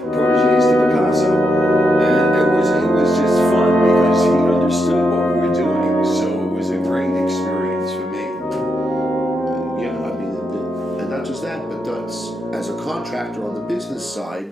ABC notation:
X:1
M:3/4
L:1/8
Q:1/4=64
K:Bbm
V:1 name="Cornet"
^d2 d4 | e4 e2 | d z d4 | e f =g =e _e2 |
d2 d f e d |]
V:2 name="Flugelhorn"
=B2 B4 | c4 c2 | B z B4 | B2 c2 c2 |
B2 B3 A, |]
V:3 name="Euphonium"
^F2 F4 | F4 F2 | G z G4 | G2 =G2 _G2 |
F2 F3 z |]
V:4 name="Euphonium"
=B,2 ^F,4 | =A,4 F2 | E z D3 z | C3 B, =A,2 |
=A,2 B,3 z |]
V:5 name="Tuba" clef=bass
^D,,6 | F,,6 | G,,6 | E,,2 =E,,2 F,,2 |
B,,,4- B,,, z |]